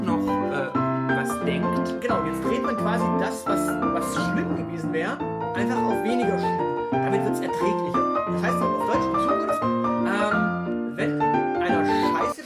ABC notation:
X:1
M:4/4
L:1/8
Q:"Swing" 1/4=175
K:F
V:1 name="Upright piano"
z [=Bg=b]3 [ec'e']2 [gg'] [dd'] | z [cac']3 [ec'e']2 [cc'] [dd']- | [dd'] [cac']3 [ee'] [ff'] [dd'] [cc'] | [fc'f']6 [Aa] [Bfb]- |
[K:Bb] [Bfb] [Aa] [Gg] [Ff] [Gg] [Aa] [Bb] [Bb] | [Gg] [Afa]2 [Bb] [cac']2 [dd'] [ec'e']- | [ec'e'] [dd'] [cc'] [Bb] [cc'] [dd'] [ee'] [ee'] | [cc'] [dbd']2 [ee'] [fd'f']2 z2 |
[K:Dm] z [Aa] [Gg] [Ff] [Gg] [Aa] [=B=b] [dd'] |]
V:2 name="Upright piano"
[G,,=B,]2 [G,DF]2 [C,E]2 [_B,CG]2 | [F,,A,]2 [A,CF]2 [C,,E,]2 [B,CG]2 | [F,,A,]2 [A,CA]2 [D,,F,A,DA]2 [C,,E,CEB]2 | [F,,,F,,]2 A,,,2 B,,,2 A,,,2 |
[K:Bb] B,,2 [DF]2 F,,2 [DF]2 | C,2 [CEF]2 F,2 [CEF]2 | F,,2 [A,DG]2 C,,2 [A,DG]2 | B,,2 [B,DF]2 F,,2 [B,DF]2 |
[K:Dm] D,2 [CDF]2 G,,2 [=B,DF]2 |]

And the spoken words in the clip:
noch äh, was denkt. Genau, und jetzt dreht man quasi das, was, was schlimm gewesen wäre, einfach auf weniger schlimm. Damit wird's erträglicher. Das heißt, auf Deutsch in Zukunft, ähm, wenn einer Scheiße